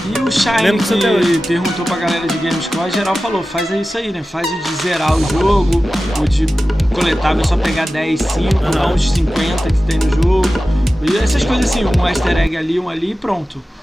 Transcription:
Already playing: B2 F#3 C#4 D#4 B4, riser
0.15 C#5, cross-stick, closed hi-hat
0.27 cross-stick
0.37 snare
0.58 closed hi-hat
0.80 snare
1.01 B4, closed hi-hat
1.23 snare
1.34 closed hi-hat
1.44 closed hi-hat
1.65 E2 E3 B3 F#4 F#5, snare
1.87 snare, closed hi-hat
2.08 snare
2.30 E5, snare, closed hi-hat
2.51 snare
2.73 snare, closed hi-hat
2.94 D#5, snare
3.05 closed hi-hat
3.15 snare, closed hi-hat
3.58 E5
4.23 swell
4.44 A#5
4.65 snare
4.80 snare
4.94 snare
5.08 G#1 B3 D#4 G#4, kick, crash, impact
5.30 A#1, cross-stick, closed hi-hat
5.41 cross-stick
5.51 F#1
5.73 kick, closed hi-hat
5.84 G#1
5.94 snare
6.15 closed hi-hat
6.27 G#1, kick
6.48 closed hi-hat
6.58 cross-stick, closed hi-hat
6.70 cross-stick
6.80 kick
6.91 G#1
7.01 cross-stick, snare, closed hi-hat
7.12 cross-stick
7.44 kick, closed hi-hat
7.65 snare
7.87 closed hi-hat
8.20 G#1, closed hi-hat
8.30 closed hi-hat
8.51 G#1, kick
8.73 A#1, cross-stick, closed hi-hat
8.84 cross-stick
8.94 F#1
9.15 kick, closed hi-hat
9.27 G#1
9.37 snare
9.58 closed hi-hat
9.70 G#1, kick
9.91 closed hi-hat
10.01 cross-stick, closed hi-hat
10.12 cross-stick
10.23 kick
10.34 A#1
10.44 cross-stick, snare, closed hi-hat
10.55 G#1, cross-stick
10.65 G#1
10.87 kick, closed hi-hat
11.08 snare
11.19 B1
11.30 closed hi-hat
11.41 G#1
11.62 closed hi-hat
11.72 closed hi-hat
11.84 G#1
11.94 G#1 F#4, kick
12.15 A#1, cross-stick, closed hi-hat
12.27 cross-stick
12.37 F#1

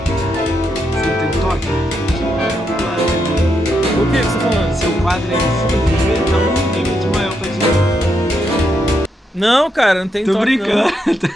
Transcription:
Already playing: C2
0.06 G3 A#3 C#4 E4 A#4, kick, ride
0.17 G1 C3 E3 A#3 C#4, hi-hat pedal
0.34 G3 C4 E4 F4 A4 E5 A5, muted upright bass stroke, ride
0.46 F1 F3 A3 E4 G4, kick, ride
0.64 E3 A3 C4 G4, ride
0.75 E1 F3 A3 E4 G4, kick, hi-hat pedal, ride
0.92 A4 E5 G5, ride
1.03 G1 F3 G3 A3 C4 E4 G4, kick, ride
1.07 G3 C4 E4 A4
1.25 G3 C4 E4 A#4
1.32 F1 F3 G3 A3 C4 E4 G4, kick, hi-hat pedal, ride
1.50 ride
1.62 E1 E3 A#3 D4 E4 G4 A#4, kick, ride
1.66 G3
1.91 G1 E3 A#3 D4 G4, kick, hi-hat pedal, ride
1.95 E3 D4
2.08 G2 C#3 F3, kick, ride
2.12 G3 A3 C#4 F4
2.20 A2 F3 G3 C#4 F4 E5
2.38 F4 A4 C#5 G5
2.49 A2 G3 C#4 F4, kick, hi-hat pedal, ride
2.67 D2 F3 A3 C4 D4 E4 F4 C5 E5, ride
2.78 A2 D3 F3 C4 E4, kick, ride
2.96 F3 A3 C4 E4 F4 C5, snare
3.08 F2 D3 F3 C4 E4, kick, hi-hat pedal, ride
3.25 F3 A3 C4 D4 E4, ride
3.36 E2 C3 D3 F3 A3 C4 E4 A4, kick, ride
3.65 C2 D3 E3 F3 G3 A3 C4 E4 G4, kick, hi-hat pedal, ride
3.70 C4
3.83 A2 D3 F3 A3 B3 D4 F4, snare, ride
3.94 B1 B2 D3 F3 A3 B3 C#4 D4 F4
4.12 snare
4.23 A1 B2 F3 A3 D4, kick, hi-hat pedal, ride
4.40 F3 G#3 B3 D4 E5, ride
4.52 E1 E3 G#3 D4, kick, ride
4.56 F4
4.81 G#1 E3 F3 G#3 B3 D4 F4, kick, snare, hi-hat pedal, ride
4.99 kick
5.10 A1 A2 G3 C4, kick, ride
5.14 E4
5.28 E3 G3 A3 C4 E4 G4 C5
5.39 A#1 A2 G3 C4 E4, kick, hi-hat pedal, ride
5.69 C2 A2 C3 E3 G3 A3 C4 E4 A4, kick, ride
5.86 C3 E3 G3 A3 C4 G4, kick, crash
5.98 D2 A2 G3 C4 E4, hi-hat pedal
6.15 C3 E3 G3 A3 B3 C4 C#4 F#4 G4, ride
6.26 E2 A2 E3 G3 B3 C#4 E4 F#4 B4, kick, ride
6.45 E3 G3 B3 C#4 E4 G4 C#5
6.56 F#2 A2 G3 C#4 F#4, kick, hi-hat pedal, ride
6.73 E3 G3 B3 C#4 F#4, ride
6.84 G2 A2 G3 C#4 F#4, kick, ride
7.03 E3 G3 B3 C#4 F#4
7.13 A2 G3 C#4 F#4, kick, hi-hat pedal, ride
7.31 ride
7.42 G#2 F3 A#3 C4, kick, ride
7.60 D#3 F3 A#3 C4 D#4 F4 C5, snare, ride
7.71 G2 G#2 F3 A#3 C4, hi-hat pedal
7.81 F2
7.91 D#2
7.99 F2 G#2 D#3 F3 A#3 C4 D#4, kick, ride
8.03 C4 A#4
8.27 D#2 G#2 D#3 F3 G#3 A#3 C4 D#4 G#4, kick, hi-hat pedal, ride
8.40 snare
8.46 A#2 D3 E3 G3 A#3 D4 E4 G4, snare, ride
8.58 E2 E3 A#3 D4 G4, kick, ride
8.68 D2
8.77 A#1
8.87 D2 E3 A#3 D4 G4, kick, hi-hat pedal, ride

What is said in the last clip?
Se não tem toque, é um pouquinho maior pro lado ali, ó. O que que você tá falando? Seu quadro aí no fundo, vermelho, tá um milímetro maior pra direita. Não, cara, não tem Tô toque, brincando.